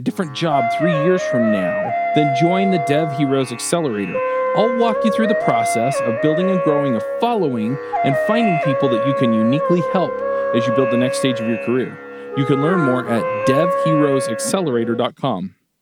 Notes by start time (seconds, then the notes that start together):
0.09 G#2
0.50 F5
0.72 C#3
0.81 D#5
0.93 C#5
1.18 D#5
1.34 C#3
1.84 G#5
1.88 F5
1.96 C#2
2.58 G#2
3.20 C#3
3.82 C#3
4.13 C5
4.44 C#2
4.95 C#5
5.07 G#2
5.24 D#5
5.40 F5
5.69 C#3
5.94 C#5
6.17 D#5
6.30 C#3
6.39 C#5
6.91 C#2
7.53 G#2
7.92 F5 G#5
8.12 D#5
8.17 C#3
8.39 F5
8.63 C#5
8.78 C#3
9.41 C#2
9.60 C5
9.77 C5
10.02 G#2
10.21 C#5
10.64 C#3
11.26 C#3
11.88 C#2
12.31 G#4
12.49 G#2
12.77 F4
13.05 G#4
13.13 C#3 C5
13.41 C#5
13.75 C#3
14.37 C#2